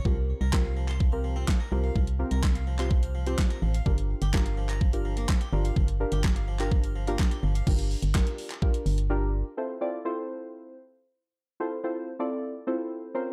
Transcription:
<<
  \new Staff \with { instrumentName = "Synth stab" } { \time 4/4 \key f \major \tempo 4 = 126 <c' f' g' bes'>8. r16 <c' f' g' bes'>4 r16 <c' f' g' bes'>4 r16 <c' f' g' bes'>8~ | <c' f' g' bes'>16 r16 <c' f' g' bes'>4 r16 <c' f' g' c''>8. r16 <c' f' g' c''>4 r16 | <d' f' g' bes'>8. r16 <d' f' g' bes'>4 r16 <d' f' g' bes'>4 r16 <d' f' g' bes'>8~ | <d' f' g' bes'>16 r16 <d' f' g' bes'>4 r16 <d' f' g' bes'>8. r16 <d' f' g' bes'>4 r16 |
<d' f' g' bes'>8. r16 <d' f' g' bes'>8. r16 <d' f' g' bes'>8. r16 <d' f' g' bes'>8. r16 | <c' e' f' a' c''>16 r16 <c' e' f' a' d''>16 r16 <c' e' f' a' c''>4. r4. | r16 <c' e' f' a' c''>16 r16 <c' e' f' a' c''>8 r16 <c' e' f' a' d''>8. r16 <c' e' f' a' c''>4 <c' des' f' bes' c''>8 | }
  \new Staff \with { instrumentName = "Harpsichord" } { \time 4/4 \key f \major f16 r8 bes'16 r16 f''16 f16 c'''16 f16 f'''16 f16 c'16 f16 bes'16 f16 f''16 | f16 r8 bes'16 r16 f''16 f16 c'''16 f16 f'''16 f16 c'16 f16 bes'16 f16 f''16 | f16 r8 g'16 r16 f''16 f16 bes''16 f16 f'''16 f16 bes16 f16 g'16 f16 f''16 | f16 r8 g'16 r16 f''16 f16 bes''16 f16 f'''16 f16 bes16 r16 g'16 f16 f''16 |
r1 | r1 | r1 | }
  \new Staff \with { instrumentName = "FM bass" } { \clef bass \time 4/4 \key f \major c,8. c,2~ c,8. c,8 | c,8. c,2~ c,8. a,,8 | g,,8. g,,2~ g,,8. g,,8 | g,,8. g,,2~ g,,8. g,,8 |
g,,8. g,,8 r4 r16 g,,4. | r1 | r1 | }
  \new DrumStaff \with { instrumentName = "Drums" } \drummode { \time 4/4 bd4 <hc bd sn>8. hc16 bd4 <hc bd sn>4 | bd16 hh8 hh16 <hc bd sn>16 hh8 <hc hh>16 bd16 hh8 hh16 <hc bd sn>16 hh8 hh16 | bd16 hh8 hh16 <hc bd sn>16 hh8 <hc hh>16 bd16 hh8 hh16 <hc bd sn>16 hh8 hh16 | bd16 hh8 hh16 <hc bd sn>16 hh8 <hc hh>16 bd16 hh8 hh16 <hc bd sn>16 hh8 hh16 |
<cymc bd>16 hh16 hho16 hh16 <hc bd sn>16 hh16 hho16 <hc hh>16 bd16 hh16 hho16 hh16 r4 | r4 r4 r4 r4 | r4 r4 r4 r4 | }
>>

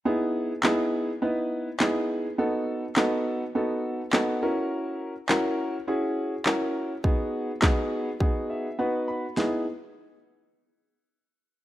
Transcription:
<<
  \new Staff \with { instrumentName = "Grand piano" } { \time 4/4 \key e \major \tempo 4 = 103 << { r1 | r1 | r1 | r2 r8 e''8 fis''8 b''8 |
r1 | } \\ { <b dis' e' gis'>4 <b dis' e' gis'>4 <b dis' e' b'>4 <b dis' e' gis'>4 | <b dis' fis' a'>4 <b dis' fis' a'>4 <b dis' fis' a'>4 <b dis' fis' a'>8 <cis' e' fis' ais'>8~ | <cis' e' fis' ais'>8 r8 <cis' e' fis' ais'>4 <cis' e' fis' gis'>4 <cis' e' fis' ais'>4 | <b dis' fis' gis'>4 <b dis' fis' gis'>4 <b dis' fis' gis'>4 <b dis' fis' b'>4 |
<b dis' e' gis'>8 r2. r8 | } >> }
  \new DrumStaff \with { instrumentName = "Drums" } \drummode { \time 4/4 r4 <hc sn>4 r4 <hc sn>4 | r4 <hc sn>4 r4 <hc sn>4 | r4 <hc sn>4 r4 <hc sn>4 | bd4 <hc bd sn>4 bd4 r4 |
sn4 r4 r4 r4 | }
>>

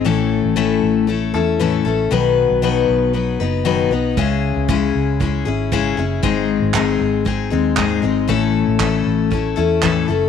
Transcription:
<<
  \new Staff \with { instrumentName = "Steel-string acoustic guitar" } { \time 4/4 \key a \lydian \tempo 4 = 116 <a, e a cis' e' a'>4 <a, e a cis' e' a'>4 <a cis' e' a'>8 <a cis' e' a'>8 <a, e a cis' e' a'>8 <a cis' e' a'>8 | <b, dis fis b dis' b'>4 <b, dis fis b dis' b'>4 <fis b dis' b'>8 <fis b dis' b'>8 <b, dis fis b dis' b'>8 <fis b dis' b'>8 | <cis gis cis' e' gis'>4 <cis gis cis' e' gis'>4 <gis cis' e' gis'>8 <cis' e' gis'>8 <cis gis cis' e' gis'>8 <cis' e' gis'>8 | <gis, dis gis bis dis' gis'>4 <gis, dis gis bis dis' gis'>4 <gis bis dis' gis'>8 <gis bis dis' gis'>8 <gis, dis gis bis dis' gis'>8 <gis bis dis' gis'>8 |
<a, e a cis' e' a'>4 <a, e a cis' e' a'>4 <a cis' e' a'>8 <a cis' e' a'>8 <a, e a cis' e' a'>8 <a cis' e' a'>8 | }
  \new Staff \with { instrumentName = "Fingered electric bass" } { \clef bass \time 4/4 \key a \lydian a,,8. a,,8. a,,4 e,4 a,,8 | b,,8. b,,8. b,,4 fis,,4 b,,8 | cis,8. cis,8. cis,4 gis,,4 fis,,8 | gis,,8. gis,,8. gis,,4 dis,4 gis,,8 |
a,,8. a,,8. a,,4 e,4 fis,,8 | }
  \new DrumStaff \with { instrumentName = "Drums" } \drummode { \time 4/4 r4 r4 r4 r4 | r4 r4 r4 r4 | bd4 bd4 bd4 bd4 | bd4 <hc bd>4 bd4 <hc bd>4 |
bd4 <hc bd>4 bd4 <hc bd>4 | }
>>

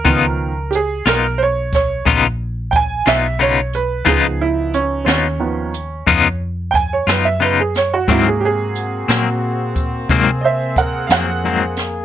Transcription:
<<
  \new Staff \with { instrumentName = "Upright piano" } { \time 12/8 \key aes \dorian \tempo 4. = 60 bes'4 <g' aes'>8 bes'8 <c'' des''>8 des''8 r4 <g'' aes''>8 fes''8 des''8 ces''8 | aes'8 fes'8 des'8 <c' des'>2 r8 <g'' aes''>16 des''16 ces''16 fes''16 ces''16 aes'16 des''16 ges'16 | fes'16 aes'16 <g' aes'>2 r4 <c'' ees'' fes''>8 <bes' ges''>8 <f'' ges''>4 r8 | }
  \new Staff \with { instrumentName = "Upright piano" } { \clef bass \time 12/8 \key aes \dorian <ees f ces'>8 r1 r4. | <f ces' ees'>4. r8 <ees f ces'>8 r2. r8 | <c bes ges'>1. | }
  \new Staff \with { instrumentName = "Horn section" } { \time 12/8 \key aes \dorian << { r1. | r1. | ges'2. aes'2. | } \\ { r1. | r1. | <bes c'>1. | } >> }
  \new Staff \with { instrumentName = "Clean electric guitar" } { \time 12/8 \key aes \dorian <des ces' ees' f'>8 r4 <ces' ees' f'>8 r4 <des ces' ees' f'>8 r4 <ces' ees' f'>8 <des ces' ees' f'>8 r8 | <des ces' ees' f'>8 r4 <ces' ees' f'>8 r4 <des ces' ees' f'>8 r4 <ces' ees' f'>8 <des ces' ees' f'>8 r8 | <aes, ges bes c'>8 r4 <ges bes c'>8 r4 <aes, ges bes c'>8 r4 <ges bes c'>8 <aes, ges bes c'>8 r8 | }
  \new Staff \with { instrumentName = "Fingered electric bass" } { \clef bass \time 12/8 \key aes \dorian des,4. ces,4. bes,,4. ces,4. | des,4. ees,4. f,4. ges,4. | aes,4. bes,4. c4. f,4. | }
  \new DrumStaff \with { instrumentName = "Drums" } \drummode { \time 12/8 <hh bd>4 hh8 <hh sn>4 <hh bd sn>8 <hh bd>4 <hh bd>8 <hh sn>4 hh8 | <hh bd>4 hh8 <hh sn>4 hh8 <hh bd>4 <hh bd>8 <hh sn>4 <hh sn>8 | <hh bd>4 hh8 <hh sn>4 <hh bd>8 <hh bd>4 <hh bd>8 <hh sn>4 <hh sn>8 | }
>>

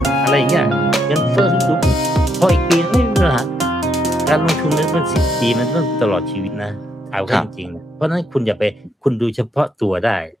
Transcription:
<<
  \new Staff \with { instrumentName = "Flute" } { \time 4/4 \key c \phrygian \tempo 4 = 135 aes''4 r2. | r1 | r1 | r1 |
r1 | }
  \new Staff \with { instrumentName = "Clean electric guitar" } { \time 4/4 \key c \phrygian f''8 ees''4 f''8 des''8 ees''8 f''4 | ees'4 r8 f'8 g'4 g'8 r8 | f'8 ees'4 f'8 c'8 ees'8 f'8 ees'8~ | ees'2. r4 |
r1 | }
  \new Staff \with { instrumentName = "Analog synth pad" } { \clef bass \time 4/4 \key c \phrygian <des aes f'>1 | r1 | r1 | r1 |
r1 | }
  \new Staff \with { instrumentName = "Grand piano" } { \clef bass \time 4/4 \key c \phrygian des8 f8 aes8 des'8 des''8 des'8 aes8 f8 | c8 ees8 g8 c'8 c''8 c'8 g8 ees8 | f,8 c8 f8 aes8 c'8 aes8 f8 <c ees g c'>8~ | <c ees g c'>1~ |
<c ees g c'>1 | }
  \new DrumStaff \with { instrumentName = "Drums" } \drummode { \time 4/4 hh8 hh8 hh4 <hc hh sn>8 hh8 ss8 hh8 | <cymc hh bd>8 hh16 bd16 \tuplet 3/2 { hh16 hh16 hh16 <hh bd>16 r16 r16 } <hc hh sn>8 <hh bd>8 <hh bd>8 hh8 | hh8 hh16 hh16 \tuplet 3/2 { hh16 hh16 hh16 hh16 r16 r16 } <hc hh sn>8 hh32 hh32 hh32 hh32 r8 <cymc bd>8 | r4 r4 r4 r4 |
r4 r4 r4 r4 | }
>>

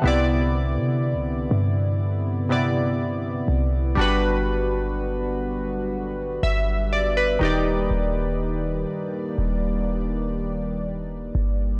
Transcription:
<<
  \new Staff \with { instrumentName = "Synth keys" } { \time 4/4 \key c \lydian \tempo 4 = 61 << { r1 | r2 r8 e''8 d''16 b'8 r16 | r1 | } \\ { <c b e' d''>2~ <c b e' d''>8 <c b e' d''>4. | <g d' fis' b'>2.~ <g d' fis' b'>8 <ees ees' g' d''>8~ | <ees ees' g' d''>2.~ <ees ees' g' d''>8 r8 | } >> }
  \new Staff \with { instrumentName = "Analog synth pad" } { \clef bass \time 4/4 \key c \lydian << { <c d e'>1 | <d fis'>2.~ <d fis'>8 <ees bes d''>8~ | <ees bes d''>1 | } \\ { b1 | g1~ | g1 | } >> }
  \new Staff \with { instrumentName = "808-style bass" } { \clef bass \time 4/4 \key c \lydian c,8. c16. c,16. g,2 c,8 | g,,2~ g,,8 g,,4 ees,,8 | ees,,4 r8 ees,,2 g,,8 | }
>>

